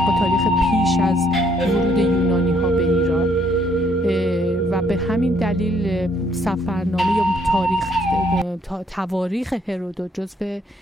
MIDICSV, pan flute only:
0, 0, Header, 1, 2, 480
1, 0, Start_track
1, 0, Tempo, 500000
1, 8079, End_track
2, 0, Start_track
2, 0, Title_t, "Pan flute"
2, 0, Program_c, 0, 75
2, 0, Note_on_c, 0, 82, 96
2, 538, Note_on_c, 0, 79, 81
2, 553, Note_off_c, 0, 82, 0
2, 1027, Note_off_c, 0, 79, 0
2, 1278, Note_on_c, 0, 77, 84
2, 1525, Note_on_c, 0, 72, 54
2, 1540, Note_off_c, 0, 77, 0
2, 1592, Note_on_c, 0, 70, 77
2, 1607, Note_off_c, 0, 72, 0
2, 5007, Note_off_c, 0, 70, 0
2, 6699, Note_on_c, 0, 82, 88
2, 7592, Note_on_c, 0, 79, 80
2, 7606, Note_off_c, 0, 82, 0
2, 8024, Note_on_c, 0, 77, 77
2, 8039, Note_off_c, 0, 79, 0
2, 8079, Note_off_c, 0, 77, 0
2, 8079, End_track
0, 0, End_of_file